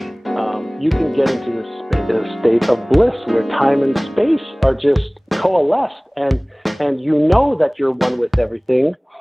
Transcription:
0.25 0.74 G#3 medium
0.25 0.74 A#3 medium
0.25 0.74 B3 medium
0.25 0.74 C#4 medium
0.25 0.75 F#4 medium
0.91 1.86 G#3 loud
0.91 1.86 A#3 medium
0.91 1.86 B3 medium
0.91 1.86 C#4 medium
0.91 1.86 F#4 loud
0.91 kick medium
1.26 cross-stick medium
1.26 snare loud
1.93 3.28 F#3 loud
1.93 3.27 G#3 medium
1.93 3.27 C#4 medium
1.93 3.27 D#4 medium
1.93 3.28 F4 loud
1.93 kick loud
2.61 cross-stick medium
2.61 snare loud
2.94 kick loud
3.28 3.51 G#3 medium
3.28 3.51 A#3 medium
3.28 3.51 C4 medium
3.28 3.51 C#4 medium
3.28 3.51 D#4 loud
3.60 4.56 G#3 medium
3.60 4.56 A#3 medium
3.60 4.56 C4 medium
3.60 4.56 C#4 medium
3.60 4.56 D#4 loud
3.96 cross-stick medium
3.96 snare loud
4.63 kick loud
4.96 kick medium
5.31 cross-stick medium
5.31 snare loud
6.31 kick medium
6.65 cross-stick medium
6.65 snare loud
7.32 kick loud
8.01 cross-stick medium
8.01 snare loud
8.34 kick loud

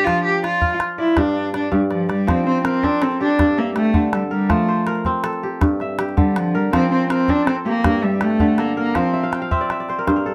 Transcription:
0.00 0.10 G2 medium
0.00 0.42 D5 medium
0.04 1.22 F3 medium
0.04 0.23 F4 loud
0.04 calabash thump soft
0.04 calabash click soft
0.24 0.41 G4 loud
0.43 0.77 F4 medium
0.43 0.98 D5 medium
0.43 calabash click soft
0.61 0.79 F4 medium
0.61 calabash thump medium
0.61 calabash click soft
0.71 calabash click soft
0.80 2.31 F4 medium
0.80 calabash click medium
0.98 1.20 E4 medium
0.98 1.53 D5 medium
1.08 calabash click soft
1.17 1.70 G2 medium
1.17 1.54 D4 medium
1.17 calabash thump medium
1.17 calabash click medium
1.54 1.72 D4 medium
1.54 1.90 D5 medium
1.54 calabash click medium
1.63 calabash click soft
1.72 2.33 G2 medium
1.72 1.81 G3 medium
1.72 calabash thump soft
1.91 2.09 F3 medium
1.91 2.08 D5 medium
1.91 calabash click soft
2.09 2.31 G3 medium
2.09 3.19 D5 medium
2.09 calabash click medium
2.27 3.44 F3 medium
2.27 2.46 C4 medium
2.27 calabash thump medium
2.27 calabash click medium
2.47 2.64 C4 medium
2.47 3.65 C5 medium
2.65 2.85 C4 medium
2.65 3.92 A#4 medium
2.65 calabash click medium
2.74 calabash click soft
2.83 4.64 C4 medium
2.83 3.04 D4 loud
2.83 calabash thump medium
2.83 calabash click soft
3.02 3.20 C4 medium
3.02 4.12 A4 medium
3.02 calabash click medium
3.12 calabash click soft
3.20 3.60 D4 loud
3.20 3.75 G4 medium
3.39 4.55 G2 medium
3.39 calabash thump medium
3.39 calabash click medium
3.58 3.75 A#3 medium
3.58 4.55 E5 medium
3.58 calabash click soft
3.76 4.10 A3 medium
3.76 5.17 G4 medium
3.76 calabash click medium
3.85 calabash click soft
3.94 4.55 D3 medium
3.94 calabash thump medium
4.13 4.22 G3 medium
4.13 4.93 A4 medium
4.13 calabash click medium
4.31 4.52 G3 medium
4.31 4.87 A#4 medium
4.49 5.66 F3 medium
4.49 4.92 A3 medium
4.49 calabash thump medium
4.49 calabash click medium
4.68 5.87 C5 medium
4.87 6.14 A#4 medium
4.87 calabash click medium
4.96 calabash click soft
5.05 6.86 C4 medium
5.05 calabash thump medium
5.05 calabash click soft
5.24 6.61 A4 medium
5.24 calabash click medium
5.33 calabash click soft
5.43 5.98 G4 medium
5.61 6.78 G2 medium
5.61 calabash thump medium
5.61 calabash click medium
5.80 6.79 E5 medium
5.80 calabash click soft
5.99 7.40 G4 medium
5.99 calabash click medium
6.09 calabash click soft
6.17 6.78 D3 medium
6.17 6.37 G3 medium
6.17 calabash thump medium
6.36 6.56 F3 medium
6.36 calabash click medium
6.55 6.72 G3 medium
6.55 7.11 A#4 medium
6.73 7.89 F3 medium
6.73 6.90 C4 loud
6.73 calabash thump medium
6.73 calabash click medium
6.92 7.09 C4 medium
6.92 8.11 C5 medium
7.10 7.31 C4 medium
7.10 8.38 A#4 medium
7.10 calabash click medium
7.20 calabash click soft
7.28 9.09 C4 medium
7.28 7.46 D4 loud
7.28 calabash thump medium
7.28 calabash click soft
7.47 7.55 C4 medium
7.47 8.58 A4 medium
7.47 calabash click medium
7.56 calabash click soft
7.66 8.06 A#3 loud
7.66 8.21 G4 medium
7.84 9.00 G2 medium
7.84 calabash thump medium
7.84 calabash click medium
8.03 8.24 G3 medium
8.03 9.01 E5 medium
8.03 calabash click soft
8.21 8.61 A3 medium
8.21 9.63 G4 medium
8.21 calabash click medium
8.30 calabash click soft
8.40 9.00 D3 medium
8.40 calabash thump medium
8.58 8.77 A#3 medium
8.58 9.90 A4 medium
8.58 calabash click medium
8.77 8.99 A#3 medium
8.77 9.98 A#4 medium
8.95 10.11 F3 medium
8.95 9.38 C4 medium
8.95 calabash thump medium
8.95 calabash click medium
9.13 9.48 E5 medium
9.23 9.41 F5 medium
9.23 calabash click soft
9.32 10.25 G5 medium
9.32 calabash click medium
9.42 9.77 F5 medium
9.42 calabash click soft
9.51 10.34 C4 medium
9.51 9.71 E5 medium
9.51 calabash thump medium
9.61 9.80 D5 medium
9.70 10.34 E5 medium
9.70 calabash click medium
9.80 10.34 D5 medium
9.89 10.07 C5 medium
9.89 calabash click soft
9.99 10.16 A#4 medium
10.07 10.34 G2 medium
10.07 10.34 C5 medium
10.07 calabash thump medium
10.07 calabash click medium
10.16 10.34 A#4 medium
10.26 10.34 A4 medium

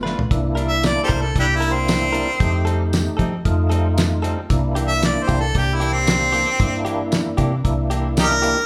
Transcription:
0.00 0.14 G1 medium
0.00 0.19 A3 medium
0.00 0.19 B3 medium
0.00 0.19 F4 medium
0.00 0.20 F4 medium
0.00 0.20 B4 medium
0.04 0.21 A3 medium
0.04 0.21 D4 medium
0.04 snare medium
0.19 floor tom medium
0.31 0.97 C2 medium
0.31 1.23 A#3 medium
0.31 1.24 D4 medium
0.31 1.24 E4 medium
0.31 kick loud
0.31 closed hi-hat medium
0.55 0.74 G3 medium
0.55 0.73 D4 medium
0.55 0.73 E4 medium
0.55 0.72 A#4 medium
0.55 closed hi-hat medium
0.68 0.84 E5 medium
0.83 1.02 D5 medium
0.83 snare medium
0.83 closed hi-hat medium
0.83 tambourine medium
1.03 1.11 G4 medium
1.03 1.11 A4 medium
1.03 1.23 C5 medium
1.08 1.32 C2 medium
1.08 1.26 G3 medium
1.08 1.26 D4 medium
1.08 1.25 E4 medium
1.08 1.25 A#4 medium
1.08 kick medium
1.08 closed hi-hat medium
1.21 1.37 A4 medium
1.36 2.24 C2 medium
1.36 2.28 A#3 medium
1.36 2.28 D4 medium
1.36 1.46 D4 medium
1.36 2.29 E4 medium
1.36 1.46 E4 medium
1.36 1.57 G4 medium
1.36 kick medium
1.36 closed hi-hat medium
1.56 1.75 E4 medium
1.60 1.78 G3 soft
1.60 1.78 D4 soft
1.60 1.78 E4 medium
1.60 1.77 A#4 medium
1.60 closed hi-hat medium
1.73 2.74 C4 medium
1.88 snare loud
1.88 closed hi-hat medium
1.88 tambourine loud
2.12 2.31 G3 medium
2.12 2.30 D4 medium
2.12 2.30 E4 medium
2.12 2.30 A#4 medium
2.12 closed hi-hat medium
2.40 3.07 F2 loud
2.40 3.33 A3 medium
2.40 3.33 D#4 medium
2.40 3.33 G4 medium
2.40 kick loud
2.40 closed hi-hat medium
2.65 2.83 G3 medium
2.65 2.83 C4 medium
2.65 2.83 D#4 medium
2.65 2.82 A4 medium
2.65 closed hi-hat medium
2.93 snare medium
2.93 closed hi-hat medium
2.93 tambourine medium
3.17 3.41 F3 medium
3.17 3.35 G3 medium
3.17 3.35 C4 medium
3.17 3.35 D#4 medium
3.17 3.34 A4 medium
3.17 kick medium
3.17 closed hi-hat medium
3.45 4.34 F2 medium
3.45 4.38 A3 medium
3.45 4.38 D#4 medium
3.45 4.38 F4 medium
3.45 kick medium
3.45 closed hi-hat medium
3.70 3.88 G3 medium
3.70 3.88 C4 medium
3.70 3.87 D#4 medium
3.70 3.87 A4 medium
3.70 closed hi-hat medium
3.98 snare loud
3.98 closed hi-hat medium
3.98 tambourine loud
4.22 4.40 G3 medium
4.22 4.40 C4 medium
4.22 4.40 D#4 medium
4.22 4.39 A4 medium
4.22 closed hi-hat medium
4.49 5.16 C2 medium
4.49 5.42 A#3 medium
4.49 5.43 D4 medium
4.49 5.43 E4 medium
4.49 kick loud
4.49 closed hi-hat medium
4.75 4.93 E3 medium
4.75 4.93 A#3 medium
4.75 4.92 D4 medium
4.75 4.92 G4 medium
4.75 closed hi-hat medium
4.88 5.07 E5 loud
5.03 5.25 D5 medium
5.03 snare loud
5.03 closed hi-hat medium
5.03 tambourine medium
5.23 5.42 C5 medium
5.28 5.51 C2 medium
5.28 5.45 E3 soft
5.28 5.45 A#3 medium
5.28 5.45 D4 medium
5.28 5.44 G4 medium
5.28 kick medium
5.28 closed hi-hat medium
5.40 5.56 A4 medium
5.55 6.43 C2 medium
5.55 6.48 A#3 medium
5.55 6.48 D4 medium
5.55 6.48 G4 medium
5.55 5.76 G4 medium
5.55 kick medium
5.55 closed hi-hat medium
5.75 5.94 E4 medium
5.80 5.98 E3 medium
5.80 5.98 A#3 soft
5.80 5.97 D4 medium
5.80 5.97 G4 medium
5.80 closed hi-hat medium
5.93 6.93 C4 medium
6.07 snare loud
6.07 closed hi-hat medium
6.07 tambourine loud
6.32 6.50 E3 medium
6.32 6.50 A#3 medium
6.32 6.50 D4 medium
6.32 6.49 G4 medium
6.32 closed hi-hat medium
6.59 7.26 G2 loud
6.59 7.52 A#3 medium
6.59 7.52 D4 medium
6.59 7.52 E4 medium
6.59 kick loud
6.59 closed hi-hat medium
6.85 7.03 E3 medium
6.85 7.02 A#3 medium
6.85 7.02 D4 medium
6.85 7.02 G4 medium
6.85 closed hi-hat medium
7.12 snare loud
7.12 closed hi-hat medium
7.12 tambourine loud
7.37 7.60 C3 medium
7.37 7.55 E3 medium
7.37 7.55 A#3 medium
7.37 7.54 D4 medium
7.37 7.54 G4 medium
7.37 kick medium
7.37 closed hi-hat medium
7.64 8.53 C2 medium
7.64 8.57 A#3 medium
7.64 8.57 D4 medium
7.64 8.57 E4 medium
7.64 kick medium
7.64 closed hi-hat medium
7.90 8.08 E3 medium
7.90 8.07 A#3 medium
7.90 8.07 D4 medium
7.90 8.07 G4 medium
7.90 closed hi-hat medium
8.17 8.26 D#4 medium
8.17 8.28 G4 medium
8.17 8.65 A#4 medium
8.17 snare loud
8.17 closed hi-hat medium
8.17 tambourine loud
8.42 8.60 E3 medium
8.42 8.59 A#3 medium
8.42 8.59 D4 medium
8.42 8.59 G4 medium
8.42 closed hi-hat medium

